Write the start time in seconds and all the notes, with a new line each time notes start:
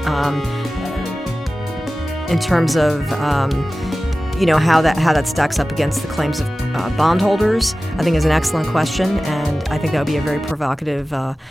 Already playing: C#2 A#3 C#4 F#4 A#4
0.03 C#4, closed hi-hat
0.22 F#2 F#4 G#4, closed hi-hat
0.44 A#2 A#3 C#4 D#4 F#4 A#4, closed hi-hat
0.64 C#4 F#4, snare, closed hi-hat
0.74 F#3
0.85 D#4, closed hi-hat
0.95 F#3 A#3 C#4 F#4 C#5
1.04 D#4, closed hi-hat
1.25 A#2 C#4 F#4, snare, closed hi-hat
1.46 G#2 B3 D#4 F#4 G#4 A#4, kick, closed hi-hat
1.67 E4, closed hi-hat
1.77 G#2
1.86 C#4 D#4, snare, closed hi-hat
1.97 D#2 B3 D#4 F#4 B4
2.07 D#4, closed hi-hat
2.27 G#2 F#4, closed hi-hat
2.48 B2 B3 D#4 F#4 A#4, closed hi-hat
2.69 C#4, snare, closed hi-hat
2.80 G#2
2.90 D#4, closed hi-hat
2.99 G#2 B3 D#4 F#4 A#4
3.08 D#4 G#4, snare, closed hi-hat
3.29 G#2 F#4 A#4, closed hi-hat
3.49 F#2 A#3 C#4 F#4 G#4, kick, closed hi-hat
3.53 A#4
3.70 D#4 F#4, closed hi-hat
3.82 F#3
3.92 C#4 A#4, snare, closed hi-hat
4.03 C#2 A#3 C#4 F#4 A#4
4.12 C#4 F#4, kick, closed hi-hat
4.33 F#2 F#4, kick, closed hi-hat
4.52 A#2 A#3 C#4 D#4 F#4 G#4 A#4, closed hi-hat
4.74 C#4 F#4, snare, closed hi-hat
4.85 F#3
4.93 C#3 D#4, closed hi-hat
5.06 A#3 C#4 F#4 A#4
5.15 A#2 D#4, kick, closed hi-hat
5.34 G#2 E4 F#4, closed hi-hat
5.55 G#2 B3 C#4 D#4 F#4 G#4, kick, closed hi-hat
5.59 A#4
5.76 E4, closed hi-hat
5.87 G#2
5.97 D#4, snare, closed hi-hat
6.07 D#2 B3 D#4 F#4 C#5
6.17 D#4, closed hi-hat
6.37 G#2 F#4, closed hi-hat
6.59 B2 B3 D#4 F#4 A#4, closed hi-hat
6.79 C#4 F#4, snare, closed hi-hat
6.89 G#2
6.99 D#4, closed hi-hat
7.08 G#2 B3 D#4 E4 F#4 A#4
7.20 D#4, closed hi-hat
7.40 G#2 F#4, closed hi-hat
7.50 F#4
7.55 A3
7.61 F#2 A#3 C#4 F#4 A#4, kick, closed hi-hat
7.82 D#4, closed hi-hat
7.92 F#3
8.02 C#4 A#4, snare, closed hi-hat
8.12 C#2 A#3 C#4 F#4 A#4
8.22 C#4 G#4, closed hi-hat
8.43 F#2 F#4, closed hi-hat
8.63 A#2 A#3 C#4 D#4 F#4 A#4, closed hi-hat
8.83 C#4 F#4, snare, closed hi-hat
8.95 F#3
9.04 D#4 E4, snare, closed hi-hat
9.15 F#3 A#3 C#4 F#4 A#4
9.25 D#4, closed hi-hat
9.45 F#2 C#4 F#4, closed hi-hat
9.66 G#2 G#3 B3 D#4 F#4 G#4 A#4, kick, closed hi-hat
9.86 E4 F#4, closed hi-hat
9.97 G#2
10.07 D#4, snare, closed hi-hat
10.17 D#2 B3 D#4 F#4 A#4
10.27 D#4, closed hi-hat
10.48 G#2, closed hi-hat